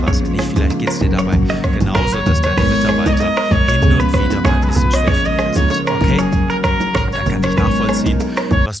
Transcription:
Already playing: C#3 G#3 F4
0.07 A#1 F3 A#3 C#4 G#4 C#5, kick, low conga, shaker
0.25 shaker
0.39 G#4, cross-stick, low bongo, shaker
0.56 C#2 F3 A#3 C#4 G#4, low bongo, shaker
0.70 high bongo, shaker
0.87 A#4, cross-stick, shaker
1.01 F#1 F#3 A#3 C#4 F#4 A#4, kick, low bongo, shaker
1.19 C#5, shaker
1.32 G#1, kick, low conga, shaker
1.49 D#5, high bongo, shaker
1.64 C#5, kick, cross-stick, shaker
1.80 F#1, low bongo, shaker
1.95 F#1 A#4, kick, cross-stick, high bongo, shaker
2.12 C#5, shaker
2.26 D#2, high bongo, low conga, shaker
2.43 C#5, cross-stick, shaker
2.57 G#1 B2 G#3 B3 D#4 A#4 B4 C#5, kick, crash, low conga, shaker
2.75 shaker
2.89 G#4, cross-stick, shaker
3.06 B1 D#5, low bongo, shaker
3.13 C#5
3.19 D#5, high bongo, shaker
3.37 A#4, cross-stick, shaker
3.51 B1 C#5, kick, low bongo, shaker
3.68 C#5, shaker
3.82 C#2 C#3 F3 B3 C#4 F4 G#4, kick, low conga, shaker
4.00 B4, shaker
4.14 B4, kick, cross-stick, shaker
4.30 low bongo, shaker
4.45 B1 G#4 C#5, cross-stick, high bongo, shaker
4.62 B4, shaker
4.69 G#4
4.76 B1 B4, high bongo, low conga, shaker
4.93 D#5, cross-stick, shaker
5.07 A#1 F3 G#3 A#3 C#4 F4 G#4 A#4 C#5, kick, low conga, shaker
5.25 D#5, shaker
5.39 G#4, cross-stick, shaker
5.56 C#2 F3 A#3 C#4 G#4 C#5, low bongo, shaker
5.70 C#5, high bongo, shaker
5.87 A#4, cross-stick, shaker
6.01 F#1 F#3 A#3 C#4 F#4 A#4, kick, low bongo, shaker
6.18 G#4 C#5, shaker
6.32 kick, low conga, shaker
6.50 A#4, shaker
6.64 A#4, kick, cross-stick, shaker
6.80 low bongo, shaker
6.95 G#1 A#4 C#5, kick, cross-stick, high bongo, shaker
7.12 C#5, shaker
7.26 F#1 F#3 A#3 C#4 A#4, high bongo, low conga, shaker
7.43 C#5, cross-stick, shaker
7.57 G#1 B2 G#3 B3 D#4 A#4 B4 C#5, kick, low conga, shaker
7.75 shaker
7.89 G#4, cross-stick, shaker
8.06 B1, low bongo, shaker
8.20 high bongo, shaker
8.37 A#4, cross-stick, shaker
8.51 B1 C#5, kick, low bongo, shaker

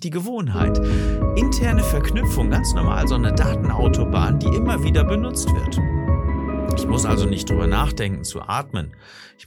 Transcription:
0.54 G#3
0.60 G#1 B2 D#3 G#3 D#4 D#5 D#6, kick, closed hi-hat
0.66 B4
0.71 closed hi-hat
0.81 closed hi-hat
0.91 G#1, kick, closed hi-hat
1.01 closed hi-hat
1.11 F#1, closed hi-hat
1.21 G#1 C#5 C#6, kick, closed hi-hat
1.41 B5 B6, snare, closed hi-hat
1.52 closed hi-hat
1.62 G#1, kick, closed hi-hat
1.72 D#5 D#6, kick, closed hi-hat
1.82 C#5 C#6, closed hi-hat
1.92 closed hi-hat
2.02 closed hi-hat
2.23 G#1 B5 B6, kick, closed hi-hat
2.33 closed hi-hat
2.43 snare, closed hi-hat
2.53 G#1 A#5 A#6, kick, closed hi-hat
2.63 closed hi-hat
2.73 closed hi-hat
2.83 G#1 C#5 C#6, kick, closed hi-hat
3.04 B5 B6, snare, closed hi-hat
3.14 closed hi-hat
3.24 G#1 D#5 D#6, kick, closed hi-hat
3.34 kick, closed hi-hat
3.44 G#2 C#5 C#6, closed hi-hat
3.55 closed hi-hat
3.65 G#1 B5 B6, kick, closed hi-hat
3.79 C#3
3.85 C#2 C#3 E3 G#3 E4 D#5 D#6, kick, closed hi-hat
3.91 E4
3.95 closed hi-hat
4.05 closed hi-hat
4.15 C#3, kick, closed hi-hat
4.25 closed hi-hat
4.36 closed hi-hat
4.45 C#2 C#5 C#6, kick, closed hi-hat
4.66 B5 B6, snare, closed hi-hat
4.76 D#2, closed hi-hat
4.86 C#2, kick, closed hi-hat
4.96 C#2 D#5 D#6, kick, closed hi-hat
5.06 C#5 C#6, closed hi-hat
5.17 closed hi-hat
5.27 closed hi-hat
5.47 C#2 B5 B6, kick, closed hi-hat
5.57 closed hi-hat
5.67 E2, snare, closed hi-hat
5.77 C#3 A#5 A#6, kick, closed hi-hat
5.88 closed hi-hat
5.98 closed hi-hat
6.08 C#2 C#5 C#6, kick, open hi-hat
6.28 B5 B6, snare, closed hi-hat
6.33 snare
6.38 snare, closed hi-hat
6.43 snare
6.48 D#5 D#6, snare, closed hi-hat
6.53 snare
6.59 snare, closed hi-hat
6.64 snare
6.69 C#2 C#5 C#6, snare, closed hi-hat
6.74 snare
6.79 snare, closed hi-hat
6.84 snare
6.89 B5 B6, snare, closed hi-hat
6.94 snare
6.99 G#2, snare
7.04 snare
7.09 G#1 B2 D#3 G#3 D#4 B4 B6, kick, snare
7.50 G#1 G#3 D#4 B4 B6, kick, crash

